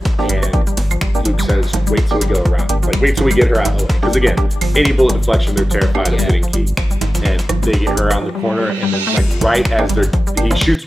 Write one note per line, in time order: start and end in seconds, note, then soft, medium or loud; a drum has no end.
0.05 kick loud
0.05 snare loud
0.05 closed hi-hat medium
0.19 0.23 F3 medium
0.19 0.28 A#3 medium
0.19 0.28 D4 medium
0.19 0.28 G4 loud
0.19 snare soft
0.29 0.49 G1 medium
0.29 0.32 G3 medium
0.29 closed hi-hat medium
0.43 cross-stick medium
0.43 shaker soft
0.53 0.59 F3 medium
0.53 0.61 A#3 medium
0.53 0.61 D4 medium
0.53 0.61 G4 medium
0.53 kick loud
0.53 closed hi-hat medium
0.67 0.69 G3 medium
0.67 closed hi-hat soft
0.67 shaker soft
0.77 0.97 G1 loud
0.77 snare soft
0.77 closed hi-hat loud
0.77 open hi-hat medium
0.77 low bongo soft
0.91 0.95 F3 medium
0.91 claves medium
0.91 shaker medium
1.01 1.21 G1 medium
1.01 1.04 G3 medium
1.01 finger snap loud
1.01 kick loud
1.01 snare loud
1.01 closed hi-hat medium
1.15 1.21 A#3 medium
1.15 1.21 D4 medium
1.15 1.21 G4 loud
1.15 shaker soft
1.25 1.45 G1 medium
1.25 1.31 F3 medium
1.25 closed hi-hat medium
1.39 1.41 G3 medium
1.39 zap medium
1.39 shaker medium
1.49 1.52 G3 medium
1.49 kick loud
1.49 closed hi-hat medium
1.63 snare soft
1.63 shaker soft
1.73 1.93 G1 loud
1.73 1.79 F3 medium
1.73 snare soft
1.73 closed hi-hat medium
1.73 low bongo soft
1.73 low conga medium
1.87 1.89 G3 medium
1.87 shaker soft
1.97 kick loud
1.97 snare loud
1.97 closed hi-hat medium
1.97 claves medium
2.11 2.15 F3 medium
2.11 2.17 A#3 medium
2.11 2.17 D4 medium
2.11 2.17 G4 loud
2.21 2.41 G1 medium
2.21 2.24 G3 medium
2.21 snare soft
2.21 closed hi-hat medium
2.35 snare soft
2.35 shaker soft
2.45 2.51 F3 medium
2.45 kick loud
2.45 closed hi-hat medium
2.59 2.61 G3 medium
2.59 low bongo soft
2.59 shaker soft
2.69 2.89 G1 loud
2.69 2.77 A#3 medium
2.69 2.77 D4 medium
2.69 2.77 G4 medium
2.69 closed hi-hat medium
2.83 2.87 F3 medium
2.83 shaker soft
2.93 3.13 G1 medium
2.93 2.96 G3 medium
2.93 finger snap loud
2.93 kick loud
2.93 snare loud
2.93 closed hi-hat medium
3.07 closed hi-hat soft
3.07 shaker soft
3.17 3.37 G1 medium
3.17 3.23 F3 medium
3.17 closed hi-hat medium
3.17 low conga medium
3.31 3.33 G3 medium
3.31 closed hi-hat soft
3.31 claves medium
3.31 shaker soft
3.41 kick loud
3.41 closed hi-hat medium
3.41 low bongo soft
3.55 3.59 F3 medium
3.55 snare soft
3.55 shaker soft
3.65 3.85 G1 loud
3.65 3.68 G3 medium
3.65 snare soft
3.65 closed hi-hat medium
3.65 low conga medium
3.79 snare soft
3.79 shaker soft
3.89 3.95 F3 medium
3.89 kick loud
3.89 snare loud
3.89 closed hi-hat medium
4.03 4.05 G3 medium
4.03 4.12 A#3 loud
4.03 4.12 D4 medium
4.03 4.12 G4 loud
4.03 snare soft
4.13 4.33 G1 medium
4.13 closed hi-hat medium
4.27 4.31 F3 medium
4.27 low bongo soft
4.27 shaker soft
4.37 4.40 G3 medium
4.37 4.45 A#3 medium
4.37 4.45 D4 medium
4.37 4.45 G4 loud
4.37 kick loud
4.37 closed hi-hat medium
4.51 closed hi-hat soft
4.51 shaker soft
4.61 4.81 G1 loud
4.61 4.67 F3 medium
4.61 snare soft
4.61 closed hi-hat medium
4.61 open hi-hat medium
4.61 claves medium
4.75 4.77 G3 medium
4.75 shaker medium
4.85 5.05 G1 medium
4.85 finger snap loud
4.85 kick loud
4.85 snare loud
4.85 closed hi-hat medium
4.99 5.03 F3 medium
4.99 shaker soft
5.09 5.29 G1 medium
5.09 5.12 G3 medium
5.09 closed hi-hat medium
5.09 low bongo soft
5.23 shaker medium
5.33 5.39 F3 medium
5.33 kick loud
5.33 closed hi-hat medium
5.47 5.49 G3 medium
5.47 snare soft
5.47 shaker soft
5.57 5.77 G1 loud
5.57 snare soft
5.57 closed hi-hat medium
5.57 low conga medium
5.71 5.75 F3 medium
5.71 shaker medium
5.81 5.84 G3 medium
5.81 kick loud
5.81 snare loud
5.81 closed hi-hat medium
5.95 6.01 A#3 loud
5.95 6.01 D4 medium
5.95 6.01 G4 loud
5.95 low bongo soft
5.95 claves medium
6.05 6.25 G1 medium
6.05 6.11 F3 medium
6.05 snare soft
6.05 closed hi-hat medium
6.19 6.21 G3 medium
6.19 snare soft
6.19 shaker medium
6.29 kick loud
6.29 closed hi-hat medium
6.43 6.47 F3 medium
6.43 shaker soft
6.53 6.73 G1 loud
6.53 6.56 G3 medium
6.53 closed hi-hat medium
6.67 shaker medium
6.77 6.97 G1 medium
6.77 6.83 F3 medium
6.77 finger snap loud
6.77 kick loud
6.77 snare loud
6.77 closed hi-hat medium
6.77 low bongo soft
6.91 6.93 G3 medium
6.91 closed hi-hat soft
6.91 shaker soft
7.01 7.21 G1 medium
7.01 snare loud
7.01 closed hi-hat medium
7.01 low conga medium
7.15 7.19 F3 medium
7.15 snare loud
7.15 closed hi-hat medium
7.15 shaker medium
7.25 7.28 G3 medium
7.25 kick loud
7.25 snare loud
7.25 closed hi-hat medium
7.25 claves medium
7.39 snare loud
7.39 closed hi-hat medium
7.39 shaker soft
7.49 7.69 G1 loud
7.49 7.55 F3 medium
7.49 cross-stick medium
7.49 snare soft
7.49 closed hi-hat medium
7.49 low conga medium
7.63 7.65 G3 medium
7.63 snare soft
7.63 low bongo soft
7.63 shaker medium
7.73 kick loud
7.73 snare loud
7.73 closed hi-hat medium
7.87 7.91 F3 medium
7.87 7.96 A#3 medium
7.87 7.96 D4 medium
7.87 7.96 G4 loud
7.87 snare soft
7.87 shaker soft
7.97 8.17 G1 medium
7.97 8.00 G3 medium
7.97 closed hi-hat medium
8.11 cross-stick medium
8.11 shaker medium
8.21 8.27 F3 medium
8.21 reverse cymbal medium
8.35 8.37 G3 medium
8.46 8.49 G3 medium
8.59 8.62 G3 medium
8.69 8.73 G3 medium
8.83 8.85 G3 loud
8.93 8.96 G3 medium
9.07 9.10 A3 loud
9.17 9.20 G3 medium
9.17 kick loud
9.17 closed hi-hat medium
9.17 crash loud
9.17 claves medium
9.31 snare soft
9.31 shaker soft
9.41 9.61 G1 medium
9.41 9.47 F3 medium
9.41 kick medium
9.41 snare soft
9.41 closed hi-hat medium
9.41 low conga medium
9.55 9.57 G3 medium
9.55 shaker medium
9.65 finger snap loud
9.65 kick loud
9.65 snare loud
9.65 closed hi-hat medium
9.79 9.83 F3 medium
9.79 9.85 A#3 loud
9.79 9.85 D4 medium
9.79 9.85 G4 loud
9.79 low bongo medium
9.79 claves medium
9.89 10.09 G1 medium
9.89 9.92 G3 medium
9.89 snare medium
9.89 closed hi-hat medium
10.03 snare soft
10.03 shaker medium
10.13 10.19 F3 medium
10.13 kick loud
10.13 closed hi-hat medium
10.27 10.29 G3 medium
10.27 shaker soft
10.37 10.57 G1 loud
10.37 10.45 A#3 medium
10.37 10.45 D4 medium
10.37 10.45 G4 medium
10.37 closed hi-hat medium
10.37 claves medium
10.51 10.55 F3 medium
10.51 low bongo medium
10.51 shaker medium
10.61 10.75 G1 medium
10.61 10.64 G3 medium
10.61 finger snap loud
10.61 kick loud
10.61 snare loud
10.61 closed hi-hat medium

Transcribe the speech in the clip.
and Luke says, "Wait till we go around. Like wait till we get her out of the way." Because again, any bullet deflection, they're terrified of hitting Kee, and they get her around the corner, and then like right as they're he shoots